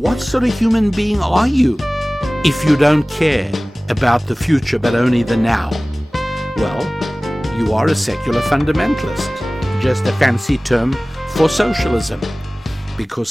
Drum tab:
RD |------------------------------|------------------------------|------------------------------|------------------------------|
HH |x--x--x--x--x--x--x--x--x--x--|x--x--x--x--x--x--x--x--x--x--|x--x--x--x--x--x--x--x--x--x--|x--x--x--x--x--x--x--x--------|
SD |------o-----o-----o-----------|------o-----------o-----o-----|------o-----------o--------o--|---o--o-----------o--o--o-----|
T2 |------------------------------|------------------------------|------------------------------|--------------------------o---|
FT |------------------------------|------------------------------|------------------------------|----------------------------o-|
BD |o--o-----------o--------o-----|o--o-----------o--------o-----|o--o-----------o--------o-----|o-----------o--o--------------|

RD |x--x--x--x--x--x--x--x--x--x--|x--x--x--x--x--x--x--x--x--x--|
HH |------------------------------|------------------------------|
SD |---o--o--o--o-----o-----------|------o-----o-----o-----o--o--|
T2 |------------------------------|------------------------------|
FT |------------------------------|------------------------------|
BD |o-----------o--o--------o-----|o-----------o--o--------o-----|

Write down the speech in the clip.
what sort of human being are you if you don't care about the future but only the now? Well, you are a secular fundamentalist, just a fancy term for socialism because